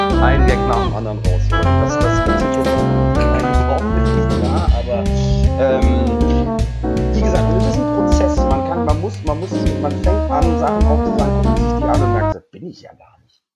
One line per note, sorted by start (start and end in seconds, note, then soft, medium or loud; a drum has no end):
0.00 0.14 G3 medium
0.00 0.15 G4 medium
0.10 0.47 C2 medium
0.10 0.39 E3 medium
0.10 0.68 G3 medium
0.10 0.68 A#3 medium
0.10 0.68 C4 medium
0.10 0.68 D4 medium
0.10 0.68 E4 medium
0.10 0.41 E4 medium
0.10 kick soft
0.10 snare soft
0.10 ride medium
0.35 0.52 F#3 medium
0.35 kick medium
0.39 0.53 F#4 medium
0.48 0.85 A#1 medium
0.48 0.74 G3 medium
0.48 0.74 G4 medium
0.48 hi-hat pedal medium
0.48 ride medium
0.73 0.86 G3 medium
0.73 0.87 G4 medium
0.73 ride medium
0.86 1.23 A1 medium
0.86 kick soft
1.24 1.61 G1 medium
1.24 kick soft
1.24 hi-hat pedal soft
1.24 ride medium
1.50 1.63 E3 medium
1.50 1.63 E4 medium
1.50 ride soft
1.63 1.85 F1 medium
1.63 1.91 C3 medium
1.63 1.92 C4 medium
1.63 kick soft
1.63 ride medium
1.87 2.05 D3 medium
1.87 2.06 D4 medium
1.87 muted upright bass stroke soft
2.01 2.15 A1 medium
2.01 2.27 E3 medium
2.01 2.27 E4 loud
2.01 kick soft
2.01 hi-hat pedal medium
2.01 ride medium
2.13 2.25 F1 medium
2.13 snare soft
2.25 2.37 D1 medium
2.25 2.39 E3 medium
2.25 2.37 G3 medium
2.25 2.38 A3 medium
2.25 2.38 C4 medium
2.25 2.38 D4 medium
2.25 2.39 E4 medium
2.25 2.38 F4 medium
2.25 snare soft
2.25 ride soft
2.39 2.76 D2 medium
2.39 2.63 C3 medium
2.39 2.63 C4 medium
2.39 kick soft
2.39 ride medium
2.64 3.16 C3 medium
2.64 3.18 C4 medium
2.64 snare medium
2.64 ride medium
2.76 3.13 C2 medium
2.76 2.99 G3 medium
2.76 2.99 A3 medium
2.76 2.99 C4 medium
2.76 3.00 D4 medium
2.76 3.00 F4 medium
2.76 hi-hat pedal soft
3.14 3.38 B1 medium
3.14 3.40 D3 medium
3.14 3.37 A3 medium
3.14 3.37 B3 medium
3.14 3.37 C#4 medium
3.14 3.37 D4 medium
3.14 3.40 D4 medium
3.14 3.37 F#4 medium
3.14 kick soft
3.14 ride medium
3.39 3.75 B2 medium
3.39 3.77 B3 medium
3.39 muted upright bass stroke soft
3.39 ride medium
3.53 3.90 D2 medium
3.53 kick soft
3.53 hi-hat pedal medium
3.78 4.50 A2 medium
3.78 4.51 A3 medium
3.78 ride soft
3.90 4.28 C2 medium
4.04 snare medium
4.17 high tom medium
4.29 4.66 E2 medium
4.29 4.52 G3 medium
4.29 4.52 A#3 medium
4.29 4.52 D4 medium
4.29 4.52 E4 medium
4.29 4.52 C5 medium
4.29 snare medium
4.29 hi-hat pedal medium
4.43 snare medium
4.55 snare medium
4.68 5.04 F2 medium
4.68 kick medium
4.68 crash medium
4.93 5.48 G3 medium
5.05 5.43 C2 medium
5.05 kick soft
5.05 hi-hat pedal medium
5.05 ride medium
5.31 kick soft
5.43 5.81 E2 medium
5.43 6.09 C4 medium
5.43 kick soft
5.43 ride medium
5.69 6.18 A3 medium
5.69 6.18 C4 medium
5.69 6.18 D4 medium
5.69 6.18 F4 medium
5.69 6.18 G4 medium
5.82 6.19 D2 medium
5.82 kick soft
5.82 hi-hat pedal soft
5.82 ride medium
6.07 6.45 A#3 medium
6.07 ride soft
6.20 6.44 C2 medium
6.20 6.43 A#3 medium
6.20 6.43 C4 medium
6.20 6.43 D4 medium
6.20 6.43 D#4 medium
6.20 6.43 G4 medium
6.20 kick soft
6.20 ride medium
6.45 6.58 A3 medium
6.45 muted upright bass stroke soft
6.59 6.96 A#1 medium
6.59 kick soft
6.59 hi-hat pedal soft
6.59 ride medium
6.83 7.32 A3 medium
6.83 7.32 B3 medium
6.83 7.32 C#4 medium
6.83 7.32 D#4 medium
6.83 7.33 F#4 medium
6.96 7.34 B1 medium
6.96 kick soft
6.96 ride medium
7.22 7.77 A3 medium
7.35 7.72 A1 medium
7.35 kick soft
7.35 hi-hat pedal medium
7.35 ride medium
7.60 snare medium
7.60 ride soft
7.73 8.10 A#1 medium
7.73 8.37 D4 medium
7.73 kick soft
7.73 ride medium
7.99 8.10 G3 medium
7.99 8.11 A#3 medium
7.99 8.11 C4 medium
7.99 8.11 D4 medium
7.99 8.11 F4 medium
8.12 8.35 D2 medium
8.12 kick soft
8.12 hi-hat pedal medium
8.12 ride medium
8.37 8.49 G3 medium
8.37 8.49 A#3 medium
8.37 8.49 C4 medium
8.37 8.73 C4 medium
8.37 8.49 D4 medium
8.37 8.49 F4 medium
8.37 muted upright bass stroke soft
8.37 kick soft
8.37 ride soft
8.50 8.87 F2 medium
8.50 kick soft
8.50 ride medium
8.76 8.84 A#3 medium
8.89 9.26 G2 medium
8.89 kick soft
8.89 hi-hat pedal medium
8.89 ride medium
9.14 ride soft
9.27 9.64 G#2 medium
9.27 kick soft
9.27 ride medium
9.41 snare soft
9.51 10.00 F#3 medium
9.51 10.00 G#3 medium
9.51 10.01 C4 medium
9.51 10.01 D4 medium
9.51 10.01 D#4 medium
9.51 snare soft
9.65 10.02 F#2 medium
9.65 kick soft
9.65 hi-hat pedal medium
9.65 ride medium
9.90 ride soft
10.04 10.41 D2 medium
10.04 10.28 D#4 medium
10.04 kick soft
10.04 ride medium
10.29 10.46 C4 medium
10.41 10.79 D#2 medium
10.41 10.66 A#3 medium
10.41 kick soft
10.41 hi-hat pedal medium
10.41 ride medium
10.67 10.85 G#3 medium
10.67 ride soft
10.80 11.03 D2 medium
10.80 10.98 A3 medium
10.80 kick soft
10.80 ride medium
10.96 11.10 A#3 medium
11.05 11.17 G3 medium
11.05 11.17 A3 medium
11.05 11.22 A3 medium
11.05 11.17 A#3 medium
11.05 11.17 D4 medium
11.05 11.18 F4 medium
11.05 muted upright bass stroke soft
11.18 11.55 C2 medium
11.18 11.44 G3 medium
11.18 kick soft
11.18 hi-hat pedal medium
11.18 ride medium
11.43 11.55 G3 medium
11.43 11.55 A3 medium
11.43 11.60 A3 medium
11.43 11.56 A#3 medium
11.43 11.56 D4 medium
11.43 11.56 F4 medium
11.43 snare soft
11.43 ride soft
11.56 11.94 A#1 medium
11.56 11.80 A#3 medium
11.56 kick soft
11.56 ride medium
11.81 12.00 D4 medium
11.94 12.32 G1 medium
11.94 kick soft
11.94 hi-hat pedal medium
11.94 ride medium
11.98 12.20 F4 medium
12.21 12.32 D#4 loud